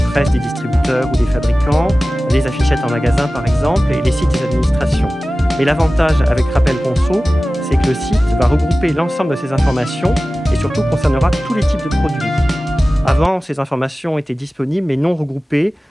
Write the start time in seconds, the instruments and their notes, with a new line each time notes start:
Already playing: analog synth bass A#1, tine electric piano G3 A#3 F4 A4, analog synth pad G3 A#3 F4 A4
0.00 analog synth lead D5
0.15 analog synth bass B1, closed hi-hat
0.25 analog synth bass C2, analog synth pad C3 D#3 A#3 D4, tine electric piano D#3 C4 D4 A#4, analog synth lead G5, kick, closed hi-hat, tambourine
0.44 closed hi-hat
0.55 analog synth lead F5, closed hi-hat
0.73 analog synth bass D2, kick, closed hi-hat
0.85 snare, closed hi-hat, tambourine
1.02 analog synth bass G1, closed hi-hat
1.14 analog synth bass G1, analog synth lead D#5, kick, open hi-hat, tambourine
1.32 closed hi-hat
1.43 analog synth bass A#1, analog synth lead D5, closed hi-hat, tambourine
1.60 closed hi-hat
1.72 analog synth lead C5, kick, closed hi-hat, tambourine
1.89 analog synth bass A#1, kick, closed hi-hat
2.01 analog synth lead C5, snare, closed hi-hat, tambourine
2.19 closed hi-hat
2.30 analog synth lead D5, kick, closed hi-hat, tambourine
2.48 closed hi-hat
2.59 analog synth bass C2, tine electric piano D#3 C4 D4 A#4, analog synth lead G5, closed hi-hat, tambourine
2.77 closed hi-hat
2.88 analog synth lead F5, closed hi-hat
3.06 analog synth bass C2, kick, closed hi-hat
3.18 snare, closed hi-hat, tambourine
3.35 analog synth bass G1, closed hi-hat
3.47 analog synth bass G1, analog synth lead D#5, kick, open hi-hat, tambourine
3.65 closed hi-hat
3.76 analog synth bass C2, analog synth lead D5, kick, closed hi-hat, tambourine
3.93 closed hi-hat
4.05 tine electric piano D#3 C4 D4 A4, analog synth lead C5, kick, closed hi-hat, tambourine
4.13 tine electric piano A#4
4.22 analog synth bass C2, closed hi-hat
4.34 analog synth lead C5, snare, closed hi-hat, tambourine
4.51 analog synth bass A#1, closed hi-hat
4.63 analog synth bass C2, analog synth lead D5, kick, closed hi-hat, tambourine
4.81 analog synth bass C#2, closed hi-hat
4.92 analog synth bass D2, analog synth pad D3 A3 C4 F4, tine electric piano D#3 C4 D4 A4, analog synth lead G5, kick, closed hi-hat, tambourine
4.98 tine electric piano F3
5.10 closed hi-hat
5.21 analog synth lead F5, closed hi-hat
5.39 analog synth bass F2, kick, closed hi-hat
5.50 snare, closed hi-hat, tambourine
5.68 analog synth bass A1, closed hi-hat
5.80 analog synth bass A1, analog synth lead D#5, kick, open hi-hat, tambourine
5.97 closed hi-hat
6.09 analog synth bass C2, analog synth lead D5, closed hi-hat, tambourine
6.26 closed hi-hat
6.38 analog synth lead C5, kick, closed hi-hat, tambourine
6.55 analog synth bass C2, kick, closed hi-hat
6.67 analog synth lead C5, snare, closed hi-hat, tambourine
6.85 closed hi-hat
6.96 analog synth lead D5, kick, closed hi-hat, tambourine
7.13 closed hi-hat
7.24 analog synth bass D2, tine electric piano F3 C4 D4 A4, closed hi-hat, tambourine
7.43 closed hi-hat
7.51 analog synth lead C5, closed hi-hat
7.72 analog synth bass D2, analog synth lead G5, kick, closed hi-hat
7.84 snare, closed hi-hat, tambourine
8.01 analog synth bass A1, closed hi-hat
8.13 analog synth bass A1, analog synth lead F5, kick, open hi-hat, tambourine
8.30 closed hi-hat
8.42 analog synth bass D2, kick, snare, closed hi-hat, tambourine
8.59 closed hi-hat
8.71 kick, closed hi-hat, tambourine
8.89 analog synth bass D2, closed hi-hat
9.01 analog synth lead C5
9.30 analog synth lead D5
9.57 analog synth bass C2, analog synth pad C3 D#3 A#3 D5, tine electric piano D#3 C4 D4 A#4, analog synth lead G5, kick, closed hi-hat, crash, tambourine
9.76 closed hi-hat
9.83 analog synth lead E5
9.87 analog synth lead F5, closed hi-hat
10.05 analog synth bass D2, kick, closed hi-hat
10.16 snare, closed hi-hat, tambourine
10.34 analog synth bass G1, closed hi-hat
10.45 analog synth bass G1, analog synth lead D#5, kick, open hi-hat, tambourine
10.63 closed hi-hat
10.70 analog synth lead C#5
10.75 analog synth bass A#1, analog synth lead D5, closed hi-hat, tambourine
10.92 closed hi-hat
11.03 analog synth lead C5, kick, closed hi-hat, tambourine
11.21 analog synth bass A#1, kick, closed hi-hat
11.33 analog synth lead C5, snare, closed hi-hat, tambourine
11.50 closed hi-hat
11.62 analog synth lead D5, kick, closed hi-hat, tambourine
11.79 closed hi-hat
11.90 analog synth bass C2, tine electric piano D#3 C4 D4 A#4, analog synth lead G5, closed hi-hat, tambourine
12.09 closed hi-hat
12.20 analog synth lead F5, closed hi-hat
12.38 analog synth bass C2, kick, closed hi-hat
12.49 snare, closed hi-hat, tambourine
12.67 analog synth bass G1, closed hi-hat
12.79 analog synth bass G1, analog synth lead D#5, kick, open hi-hat, tambourine
12.96 closed hi-hat
13.08 analog synth bass C2, analog synth lead D5, kick, closed hi-hat, tambourine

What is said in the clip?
presse des distributeurs ou des fabricants, les affichettes en magasin par exemple, et les sites des administrations. Mais l'avantage avec Rappel Conso, c'est que le site va regrouper l'ensemble de ces informations et surtout concernera tous les types de produits. Avant, ces informations étaient disponibles mais non regroupées